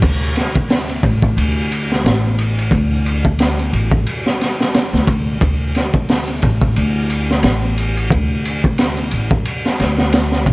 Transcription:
0.02 D2, kick, crash, ride
0.36 snare, ride
0.56 kick
0.69 snare, open hi-hat
0.89 ride
1.03 A1, kick, ride
1.22 kick
1.37 D2, ride
1.72 ride
1.92 snare
2.04 A1, snare, ride
2.38 ride
2.58 ride
2.71 D2, kick, ride
3.06 ride
3.25 kick
3.39 snare, ride
3.59 ride
3.73 A1, ride
3.91 kick
4.06 ride
4.26 snare
4.41 snare, ride
4.60 snare
4.74 snare, ride
4.93 D2, snare
5.07 kick, ride
5.41 D2, kick, ride
5.75 snare, ride
5.94 kick
6.09 snare, open hi-hat
6.27 ride
6.42 A1, kick, ride
6.61 kick
6.76 D2, ride
7.10 ride
7.30 snare
7.43 A1, snare, ride
7.78 ride
7.97 ride
8.10 D2, kick, ride
8.45 ride
8.64 kick
8.78 snare, ride
8.97 ride
9.11 A1, ride
9.31 kick
9.45 ride
9.66 snare
9.80 D2, snare, ride
9.98 snare
10.12 snare, ride
10.32 snare
10.46 A1, kick, ride

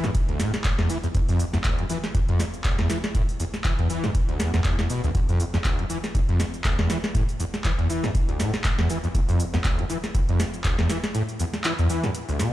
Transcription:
0.04 F2, snare, closed hi-hat, cabasa
0.15 kick, closed hi-hat, cabasa
0.29 D2, closed hi-hat
0.40 A2, snare, open hi-hat, cabasa
0.54 snare, closed hi-hat, cabasa
0.64 kick, clap, closed hi-hat, cabasa
0.79 E2, snare, closed hi-hat
0.89 E3, open hi-hat, cabasa
1.04 E2, closed hi-hat, cabasa
1.15 E2, kick, closed hi-hat, cabasa
1.28 F2, open hi-hat, cabasa
1.40 E2, open hi-hat, cabasa
1.53 E2, snare, closed hi-hat, cabasa
1.64 D2, kick, clap, closed hi-hat, cabasa
1.79 G2, closed hi-hat
1.89 E3, open hi-hat, cabasa
2.04 snare, closed hi-hat, cabasa
2.14 E2, kick, closed hi-hat, cabasa
2.29 F2, closed hi-hat
2.40 E2, snare, open hi-hat, cabasa
2.54 closed hi-hat, cabasa
2.64 D2, kick, clap, closed hi-hat, cabasa
2.79 E2, snare, closed hi-hat
2.90 E3, snare, open hi-hat, cabasa
3.04 snare, closed hi-hat, cabasa
3.15 A2, kick, closed hi-hat, cabasa
3.29 open hi-hat, cabasa
3.39 E2, open hi-hat, cabasa
3.54 snare, closed hi-hat, cabasa
3.64 E3, kick, clap, closed hi-hat, cabasa
3.79 E2, closed hi-hat
3.90 E3, open hi-hat, cabasa
4.04 F2, snare, closed hi-hat, cabasa
4.15 kick, closed hi-hat, cabasa
4.29 D2, closed hi-hat
4.40 E2, snare, open hi-hat, cabasa
4.54 E2, snare, closed hi-hat, cabasa
4.64 E2, kick, clap, closed hi-hat, cabasa
4.79 E2, snare, closed hi-hat, cabasa
4.90 B2, open hi-hat, cabasa
5.04 D2, closed hi-hat, cabasa
5.15 E2, kick, closed hi-hat, cabasa
5.29 F2, open hi-hat, cabasa
5.40 E2, open hi-hat, cabasa
5.54 E2, snare, closed hi-hat, cabasa
5.64 D2, kick, clap, closed hi-hat, cabasa
5.79 G2, closed hi-hat
5.90 E3, open hi-hat, cabasa
6.04 snare, closed hi-hat, cabasa
6.15 E2, kick, closed hi-hat, cabasa
6.29 F2, closed hi-hat
6.40 E2, snare, open hi-hat, cabasa
6.54 closed hi-hat, cabasa
6.64 D2, kick, clap, closed hi-hat, cabasa
6.79 E2, snare, closed hi-hat
6.89 E3, snare, open hi-hat, cabasa
7.04 snare, closed hi-hat, cabasa
7.14 A2, kick, closed hi-hat, cabasa
7.29 open hi-hat, cabasa
7.39 E2, open hi-hat, cabasa
7.54 snare, closed hi-hat, cabasa
7.64 E3, kick, clap, closed hi-hat, cabasa
7.79 E2, closed hi-hat
7.90 E3, open hi-hat, cabasa
8.04 F2, snare, closed hi-hat, cabasa
8.15 kick, closed hi-hat, cabasa
8.29 D2, closed hi-hat
8.40 A2, snare, open hi-hat, cabasa
8.54 snare, closed hi-hat, cabasa
8.64 kick, clap, closed hi-hat, cabasa
8.79 E2, snare, closed hi-hat
8.90 E3, open hi-hat, cabasa
9.04 E2, closed hi-hat, cabasa
9.15 E2, kick, closed hi-hat, cabasa
9.29 F2, open hi-hat, cabasa
9.40 E2, open hi-hat, cabasa
9.54 E2, snare, closed hi-hat, cabasa
9.64 D2, kick, clap, closed hi-hat, cabasa
9.79 G2, closed hi-hat
9.90 E3, open hi-hat, cabasa
10.04 snare, closed hi-hat, cabasa
10.15 E2, kick, closed hi-hat, cabasa
10.29 F2, closed hi-hat
10.40 E2, snare, open hi-hat, cabasa
10.54 closed hi-hat, cabasa
10.64 D2, kick, clap, closed hi-hat, cabasa
10.79 E2, snare, closed hi-hat
10.90 E3, snare, open hi-hat, cabasa
11.04 snare, closed hi-hat, cabasa
11.15 A2, closed hi-hat, cabasa
11.29 open hi-hat, cabasa
11.40 E2, open hi-hat, cabasa
11.54 snare, closed hi-hat, cabasa
11.64 E3, clap, closed hi-hat, cabasa
11.79 E2, closed hi-hat, cabasa
11.90 E3, open hi-hat, cabasa
12.04 F2, snare, closed hi-hat, cabasa
12.15 closed hi-hat, cabasa
12.29 D2, open hi-hat, cabasa
12.40 B2, snare, open hi-hat, cabasa

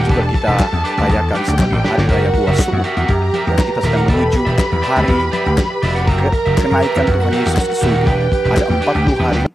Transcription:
Already playing: G4 F#5
0.00 A#4
0.09 E1 D4 G4 A4 B4 A5, kick, closed hi-hat, muted conga, low conga
0.23 muted clean electric guitar stroke, closed hi-hat
0.34 muted clean electric guitar stroke, kick, closed hi-hat, high conga
0.47 E1 D4 G4 B4, closed hi-hat
0.59 muted clean electric guitar stroke, muted slap bass stroke, kick, snare, clap, high conga
0.73 E2, muted clean electric guitar stroke, closed hi-hat, high conga
0.84 D4 G4 B4, closed hi-hat
0.97 D2 D4 G4 B4, closed hi-hat, high conga, low conga
1.08 E2, muted clean electric guitar stroke, kick, closed hi-hat, muted conga
1.23 muted clean electric guitar stroke
1.34 D4 G4 B4 G5, closed hi-hat, high conga
1.48 D2, muted clean electric guitar stroke, closed hi-hat
1.59 B1, muted clean electric guitar stroke, kick, snare, clap, high conga
1.72 A1, muted clean electric guitar stroke
1.84 D4 G4 B4, snare, muted conga, low conga
1.97 G1 D4 G4 C#5, snare
2.09 F#1 F#4 G4 A#4 E5 F#5, kick, closed hi-hat, muted conga, low conga
2.22 muted clean electric guitar stroke
2.33 muted clean electric guitar stroke, kick, closed hi-hat, high conga
2.47 F#1 G4 A#4 E5, closed hi-hat
2.59 F#4, muted clean electric guitar stroke, muted slap bass stroke, kick, snare, clap, muted conga, high conga
2.72 F#2, muted clean electric guitar stroke, high conga
2.84 G4 A#4 E5, closed hi-hat
2.97 E2 G4 A#4 E5, closed hi-hat, high conga
3.08 F#2 G4 A#5, kick, closed hi-hat, muted conga
3.22 muted clean electric guitar stroke
3.33 G4 A#4 E5, closed hi-hat, muted conga, high conga
3.47 E2 B4, muted clean electric guitar stroke, closed hi-hat
3.58 muted clean electric guitar stroke, kick, snare, clap, high conga
3.72 muted clean electric guitar stroke
3.83 D#1 G4 A#4 E5, snare, open hi-hat, muted conga, low conga
3.97 G4 A#4 F#5, closed hi-hat
4.08 E1 G4 A4 B4 D5 E5 B5, kick, closed hi-hat, low conga
4.21 muted clean electric guitar stroke
4.33 G4, muted clean electric guitar stroke, kick, closed hi-hat, high conga
4.45 E1 G4 D5 E5, closed hi-hat
4.57 muted clean electric guitar stroke, muted slap bass stroke, kick, snare, clap, muted conga, high conga
4.70 E2, muted clean electric guitar stroke, closed hi-hat, high conga
4.82 G4 D5 E5, closed hi-hat, muted conga
4.95 D2 G4 D5 E5, closed hi-hat, high conga
5.07 E2, kick, closed hi-hat, muted conga
5.20 muted clean electric guitar stroke, closed hi-hat
5.32 G4 D5 E5, closed hi-hat, muted conga, high conga
5.45 D2, muted clean electric guitar stroke, closed hi-hat
5.58 muted clean electric guitar stroke, kick, snare, clap, high conga
5.70 muted clean electric guitar stroke
5.82 F1 F#4 G4 D5 E5, snare, open hi-hat, low conga
5.95 G4 D5 F#5, closed hi-hat
6.07 F#1 F#4 G4 A#4 E5 A#5, kick, closed hi-hat, low conga
6.21 muted clean electric guitar stroke
6.32 A#4, muted clean electric guitar stroke, kick, closed hi-hat, high conga
6.46 F#1 G4 A#4 E5, closed hi-hat
6.57 muted clean electric guitar stroke, muted slap bass stroke, kick, snare, clap, high conga
6.71 F#2, muted clean electric guitar stroke, closed hi-hat, high conga
6.82 G4 A#4 B4 E5, closed hi-hat
6.95 E2 G4 A#4 E5, closed hi-hat, high conga
7.07 F#2 F#4 F#5, kick, closed hi-hat
7.21 A#4, muted clean electric guitar stroke
7.32 G4 A#4 E5, closed hi-hat, high conga
7.46 E2, muted clean electric guitar stroke, closed hi-hat
7.56 A#4, muted clean electric guitar stroke, kick, snare, clap, muted conga, high conga
7.70 muted clean electric guitar stroke
7.81 D#1 G4 A#4 E5, snare, open hi-hat, low conga
7.94 G4 A#4 F#5, closed hi-hat
8.06 E1 D4 G4 B4 G5, kick, closed hi-hat, low conga
8.20 muted clean electric guitar stroke, closed hi-hat
8.32 muted clean electric guitar stroke, kick, closed hi-hat, muted conga, high conga
8.45 E1 D4 G4 B4, closed hi-hat
8.57 muted clean electric guitar stroke, muted slap bass stroke, kick, snare, clap, muted conga, high conga
8.69 E2, muted clean electric guitar stroke, closed hi-hat, high conga
8.81 D4 G4 B4, closed hi-hat
8.94 D2 D4 G4 B4, closed hi-hat, high conga
9.05 muted clean electric guitar stroke, kick, snare, muted conga
9.20 E2 D4 G4 B4
9.31 D2 D4 G4 B4, snare, muted conga, high conga

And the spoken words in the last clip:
juga kita rayakan sebagai Hari Raya Buah Sulung. Dan kita sedang menuju hari ke kenaikan Tuhan Yesus ke surga. Ada 40 hari